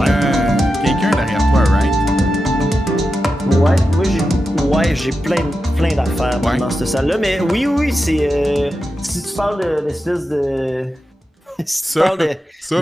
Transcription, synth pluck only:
X:1
M:4/4
L:1/16
Q:"Swing 16ths" 1/4=113
K:Gm
V:1 name="Synth pluck" clef=bass
G, G, C G, A, G D, G, D, G, A, A, G, G D, G, | G, G, C G, A, G D, G, D, G, G C A, D G, D, | G, G, C G, B, G D, G, D, G, B, B, G, G D, G, | G, G, C G, B, G D, G, D, G, B, B, G, G D, G, |
G, G, C G, A, G D, G, D, G, A, A, G, G D, G, | G, G, C G, A, G D, G, D, G, C G A, D F G, |]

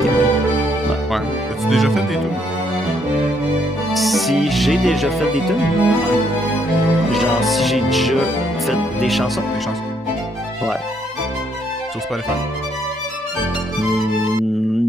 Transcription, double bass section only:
X:1
M:3/4
L:1/8
Q:1/4=164
K:G
V:1 name="Double bass section" clef=bass
D,,4 D,, z | D,,2 A,,2 G,, E,, | F,,3 E,, D,,2 | G,,,2 z4 |
B,,,2 z4 | [K:Am] ^G,,,6 | A,,,6 | F,,2 D,,2 E,,2 |
A,,,4- A,,, z | A,,,2 z4 | C,,2 z4 | D,,2 z4 |
F,,,2 z4 |]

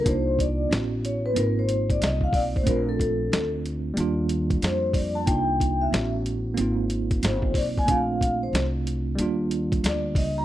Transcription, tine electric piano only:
X:1
M:4/4
L:1/8
Q:"Swing 16ths" 1/4=92
K:Bb
V:1 name="Tine electric piano"
[B,DEF]2 [=B,^C=E^F]2 [_B,=C_E=F]4 | [A,CDF]4 [G,B,DF]4 | [B,DEF]2 [=B,^C=E^F]2 [_B,=C_E=F]4 | [A,CDF]4 [G,B,DF]4 |]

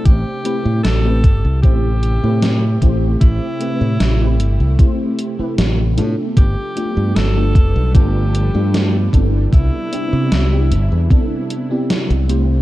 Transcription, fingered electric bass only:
X:1
M:4/4
L:1/16
Q:1/4=76
K:Am
V:1 name="Fingered electric bass" clef=bass
A,,, z2 A,, A,,,2 G,,, C,, A,,,3 A,,3 A,,,2 | A,,, z2 A,, A,,,2 G,,, C,, z4 A,,,2 A,, z | G,,, z2 G,, G,,,2 F,,, B,,, G,,,3 G,,3 G,,,2 | C,, z2 C, C,,2 G,,, E,, z4 z C,,3 |]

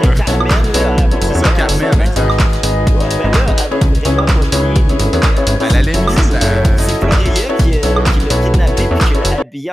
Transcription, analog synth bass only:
X:1
M:4/4
L:1/16
Q:"Swing 16ths" 1/4=127
K:Bmix
V:1 name="Analog synth bass" clef=bass
B,,, z B,,,3 z B,,,3 z F,,, E,, z2 F,,, z | G,,, z G,,,3 z G,,,4 z G,,,2 z3 | C,, z C,,3 z C,,3 z G,,, E,, z2 G,,, z | F,,, z F,,,3 z F,,,4 z F,,,2 z3 |
B,,, z B,,,3 z B,,,3 z F,,, E,, z2 F,,, z |]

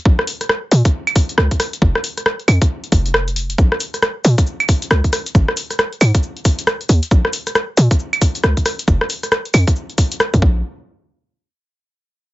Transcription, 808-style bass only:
X:1
M:4/4
L:1/16
Q:"Swing 16ths" 1/4=136
K:Bbm
V:1 name="808-style bass" clef=bass
B,,, z4 z B,, z4 z D,, z3 | F,,, z4 z F,, z3 F,,,6 | B,,, z4 z B,, z4 z D,, z3 | A,,, z4 z A,, z6 z E,, z |
B,,, z4 z B,, z4 z D,, z3 | F,,, z4 z F,, z6 F,, B,,,2 | z16 |]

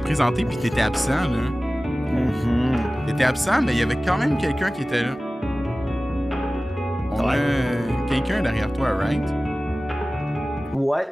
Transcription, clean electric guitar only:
X:1
M:4/4
L:1/8
Q:1/4=134
K:Bdor
V:1 name="Clean electric guitar"
F2 A G2 F2 E | D E F2 G F G z | F2 A G2 F2 E | C E F2 G F G z |
F2 A G2 F2 E | D E F2 G F G z |]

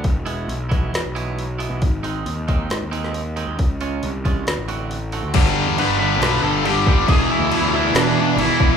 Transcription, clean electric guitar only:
X:1
M:4/4
L:1/8
Q:1/4=137
K:Ephr
V:1 name="Clean electric guitar"
z [E,^G,B,E] z [E,G,B,E] z [E,G,B,E] z [E,G,B,E] | z [_E,_A,C_E] z [E,A,CE] z [E,A,CE] z [E,A,CE] | z [^C,^G,^C^E] z [C,G,CE] z [D,A,=C^F] z [D,A,CF] | z8 |
z8 |]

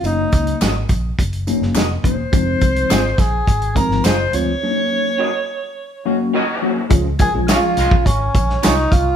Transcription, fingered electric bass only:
X:1
M:4/4
L:1/16
Q:1/4=105
K:Db
V:1 name="Fingered electric bass" clef=bass
G,,,2 D,,2 A,,,2 B,,,2 G,,,3 G,,, F,,,2 _F,,,2 | F,,,2 C,,2 A,,,2 B,,,2 A,,,3 A,,, G,,,2 =D,,2 | z16 | D,,3 B,,,2 z C,, B,,, A,,,2 B,,,2 C,,2 C,,2 |]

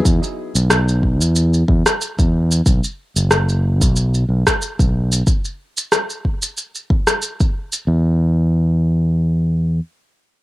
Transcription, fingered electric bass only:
X:1
M:4/4
L:1/16
Q:"Swing 16ths" 1/4=92
K:B
V:1 name="Fingered electric bass" clef=bass
E,, z2 B,,,4 E,,3 E,, z2 E,,3 | B,,, z2 F,,,4 B,,,3 B,,, z2 B,,,3 | z16 | E,,12 z4 |]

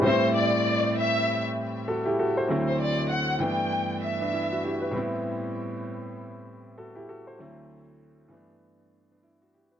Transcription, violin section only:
X:1
M:4/4
L:1/16
Q:"Swing 16ths" 1/4=98
K:Ador
V:1 name="Violin section"
c2 d4 e3 z6 z | z c d2 f2 g4 e6 | z16 | z16 |]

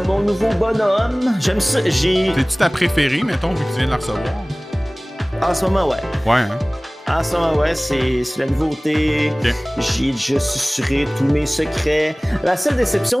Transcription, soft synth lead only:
X:1
M:4/4
L:1/16
Q:"Swing 16ths" 1/4=128
K:Ador
V:1 name="Soft synth lead"
z2 c c z12 | z2 e e z4 d z6 z | A4 z12 | z2 e e z3 d z8 |
z2 c c z12 | z2 e e z4 d z6 z | A4 z12 |]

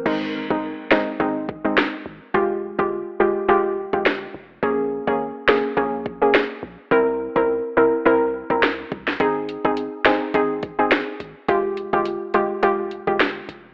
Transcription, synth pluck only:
X:1
M:4/4
L:1/16
Q:"Swing 16ths" 1/4=105
K:Fm
V:1 name="Synth pluck"
[A,CE]3 [A,CE] z2 [A,CE] z [A,CE] z2 [A,CE] z4 | [A,FG]3 [A,FG] z2 [A,FG] z [A,FG] z2 [A,FG] z4 | [B,DA]3 [B,DA] z2 [B,DA] z [B,DA] z2 [B,DA] z4 | [C=EB]3 [CEB] z2 [CEB] z [CEB] z2 [CEB] z4 |
[CEA]3 [CEA] z2 [CEA] z [CEA] z2 [CEA] z4 | [A,FG]3 [A,FG] z2 [A,FG] z [A,FG] z2 [A,FG] z4 |]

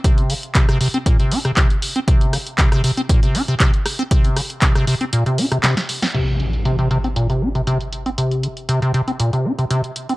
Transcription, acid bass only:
X:1
M:4/4
L:1/16
Q:1/4=118
K:Cm
V:1 name="Acid bass" clef=bass
C,2 D, z C, C, C, C B,, C, E C, C, z2 C | C,2 D, z C, C, C, C B,, C, E C, C, z2 C | C,2 D, z C, C, C, C B,, C, E C, C, z2 C | C,2 D, z C, C, C, C B,, C, E C, C, z2 C |
C,2 D, z C, C, C, C B,, C, E C, C, z2 C |]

